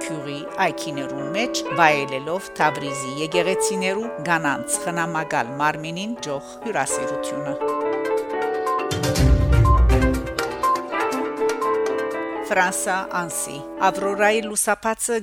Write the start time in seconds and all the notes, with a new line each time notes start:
Already playing: E2 E3 G3 C#4 E4
0.21 G3
0.47 E3
0.93 G3
1.18 A2
1.65 C#4 C#5
1.88 A3 C#5
2.36 G4
2.60 E2 B4
2.86 C#5
3.31 G2 A4
3.77 F#2
4.02 E2
4.48 D4
4.74 G#3
5.19 B4
5.44 E2
6.16 B2
6.62 C#3
6.89 D3 D4 F#4 C5
7.60 D4 A4
7.85 E4
8.04 D4
8.10 A4
8.31 A2 F#4
8.77 D4
9.02 D4
9.49 D4
9.73 A2
10.20 G3
10.47 B2
10.91 C#3 E4 A4
11.16 D3 E4 A4
11.40 E4 A4
11.62 A3 C4 E4
11.88 C3 C4 E4
12.13 C4 E4
12.35 D3 G#4
12.59 E2
13.07 G#3
13.31 E3
13.77 D4
14.01 B2